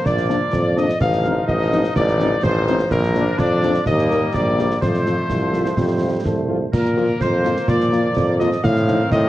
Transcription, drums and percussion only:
0.06 concert bass drum, snare
0.17 snare
0.30 snare
0.53 concert bass drum, snare
0.78 snare
0.89 snare
1.01 concert bass drum, snare, crash
1.13 snare
1.25 snare
1.49 concert bass drum, snare
1.72 snare
1.84 snare
1.96 concert bass drum, snare
2.08 snare
2.20 snare
2.43 concert bass drum, snare
2.67 snare
2.79 snare
2.91 concert bass drum, snare, crash
3.03 snare
3.15 snare
3.39 concert bass drum, snare
3.63 snare
3.75 snare
3.86 concert bass drum, snare
3.99 snare
4.11 snare
4.34 concert bass drum, snare
4.59 snare
4.71 snare
4.82 concert bass drum, snare, crash
4.94 snare
5.06 snare
5.30 concert bass drum, snare
5.54 snare
5.66 snare
5.77 concert bass drum, snare
6.25 concert bass drum, snare
6.73 concert bass drum, snare, crash
6.85 snare
6.97 snare
7.21 concert bass drum, snare
7.45 snare
7.57 snare
7.68 concert bass drum, snare
7.81 snare
7.93 snare
8.17 concert bass drum, snare
8.40 snare
8.52 snare
8.64 concert bass drum, snare, crash
8.76 snare
8.88 snare
9.12 concert bass drum, snare

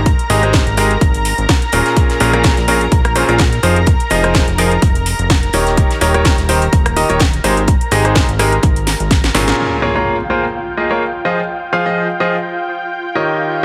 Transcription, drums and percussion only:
0.06 kick, closed hi-hat
0.19 closed hi-hat
0.30 closed hi-hat, open hi-hat
0.43 closed hi-hat
0.53 kick, snare, closed hi-hat
0.67 closed hi-hat
0.77 snare, closed hi-hat, open hi-hat
0.91 closed hi-hat
1.01 kick, closed hi-hat
1.14 closed hi-hat
1.25 closed hi-hat, open hi-hat
1.38 closed hi-hat
1.49 kick, snare, closed hi-hat
1.62 closed hi-hat
1.72 closed hi-hat, open hi-hat
1.86 snare, closed hi-hat
1.97 kick, closed hi-hat
2.10 snare, closed hi-hat
2.20 snare, closed hi-hat, open hi-hat
2.33 cross-stick, closed hi-hat
2.44 kick, snare, closed hi-hat
2.57 snare, closed hi-hat
2.68 closed hi-hat, open hi-hat
2.81 closed hi-hat
2.92 kick, closed hi-hat
3.05 cross-stick, closed hi-hat
3.16 closed hi-hat, open hi-hat
3.29 closed hi-hat
3.39 kick, snare, closed hi-hat
3.53 closed hi-hat
3.63 closed hi-hat, open hi-hat
3.76 closed hi-hat
3.87 kick, closed hi-hat
4.00 closed hi-hat
4.10 closed hi-hat, open hi-hat
4.24 cross-stick, closed hi-hat
4.34 kick, snare, closed hi-hat
4.48 closed hi-hat
4.58 snare, closed hi-hat, open hi-hat
4.71 closed hi-hat
4.82 kick, closed hi-hat
4.95 closed hi-hat
5.06 closed hi-hat, open hi-hat
5.19 closed hi-hat
5.30 kick, snare, closed hi-hat
5.43 closed hi-hat
5.53 closed hi-hat, open hi-hat
5.66 snare, closed hi-hat
5.77 kick, closed hi-hat
5.90 snare, closed hi-hat
6.01 snare, closed hi-hat, open hi-hat
6.14 cross-stick, closed hi-hat
6.25 kick, snare, closed hi-hat
6.38 snare, closed hi-hat
6.49 closed hi-hat, open hi-hat
6.62 closed hi-hat
6.73 kick, closed hi-hat
6.86 cross-stick, closed hi-hat
6.97 closed hi-hat, open hi-hat
7.09 closed hi-hat
7.20 kick, snare, closed hi-hat
7.33 closed hi-hat
7.44 closed hi-hat, open hi-hat
7.57 closed hi-hat
7.68 kick, closed hi-hat
7.81 closed hi-hat
7.91 closed hi-hat, open hi-hat
8.05 cross-stick, closed hi-hat
8.15 kick, snare, closed hi-hat
8.29 closed hi-hat
8.39 cross-stick, snare, closed hi-hat, open hi-hat
8.52 closed hi-hat
8.63 kick, closed hi-hat
8.76 closed hi-hat
8.87 snare, closed hi-hat, open hi-hat
9.00 closed hi-hat
9.11 kick, snare, closed hi-hat
9.24 snare, closed hi-hat
9.35 snare, open hi-hat
9.48 snare, closed hi-hat
12.44 closed hi-hat
12.68 closed hi-hat
12.92 closed hi-hat
13.39 closed hi-hat

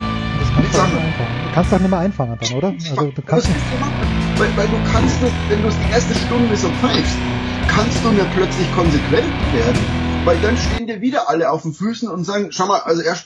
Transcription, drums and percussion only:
0.42 kick
0.73 snare, open hi-hat
1.64 kick, crash
3.45 kick, crash
4.03 kick, crash
4.20 snare
4.35 snare, crash
4.93 kick, crash
5.26 crash
5.83 kick, crash
6.15 snare, crash
6.73 crash
7.04 kick, crash
7.63 kick, crash
7.80 snare
7.94 snare, crash
8.53 crash
8.84 kick, crash
9.43 kick, crash
9.74 snare, crash
10.33 crash
10.64 kick, crash

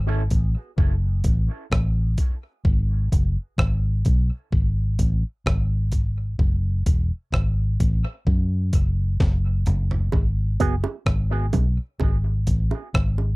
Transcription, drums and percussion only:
0.30 kick, closed hi-hat
0.78 kick
1.24 kick, closed hi-hat
1.72 kick, cross-stick
2.18 kick, closed hi-hat
2.65 kick
3.12 kick, closed hi-hat
3.58 kick, cross-stick
4.05 kick, closed hi-hat
4.52 kick
4.99 kick, closed hi-hat
5.46 kick, cross-stick
5.92 kick, closed hi-hat
6.39 kick
6.86 kick, closed hi-hat
7.32 kick, cross-stick
7.80 kick, closed hi-hat
8.27 kick
8.73 kick, closed hi-hat
9.20 kick, snare
9.66 closed hi-hat, mid tom
9.91 floor tom
10.12 kick, high bongo
10.60 kick, closed hi-hat
10.84 high bongo
11.06 kick, cross-stick
11.53 kick, closed hi-hat, high bongo, low bongo
12.00 kick, high bongo
12.47 kick, closed hi-hat
12.71 high bongo
12.94 kick, cross-stick
13.18 high bongo

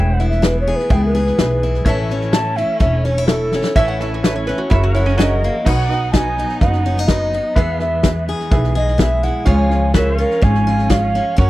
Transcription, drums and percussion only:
0.19 snare
0.31 snare
0.43 snare, hi-hat pedal
0.67 snare
0.79 snare
0.90 kick, snare
1.15 snare
1.27 snare
1.39 snare, hi-hat pedal
1.62 snare
1.74 snare
1.86 kick, snare
2.10 snare
2.21 snare
2.33 snare, hi-hat pedal
2.56 snare
2.80 kick, snare
3.04 snare
3.16 snare
3.28 snare, hi-hat pedal
3.52 snare
3.64 snare
3.76 kick, snare
4.00 snare
4.24 snare, hi-hat pedal
4.48 snare
4.71 kick, snare
4.95 snare
5.08 snare
5.19 snare, hi-hat pedal
5.43 snare
5.66 kick, snare, crash
5.90 snare
6.14 kick, snare, hi-hat pedal
6.37 snare
6.49 snare
6.61 kick, snare
6.73 snare
6.84 snare
6.97 snare
7.08 kick, snare, hi-hat pedal
7.32 snare
7.56 kick, snare
7.79 snare
8.03 kick, snare, hi-hat pedal
8.27 snare
8.40 snare
8.51 kick, snare
8.64 snare
8.75 snare
8.88 snare
8.99 kick, snare, hi-hat pedal
9.23 snare
9.46 kick, snare
9.70 snare
9.94 kick, snare, hi-hat pedal
10.18 snare
10.31 snare
10.42 kick, snare
10.55 snare
10.66 snare
10.79 snare
10.90 kick, snare, hi-hat pedal
11.14 snare
11.38 kick, snare

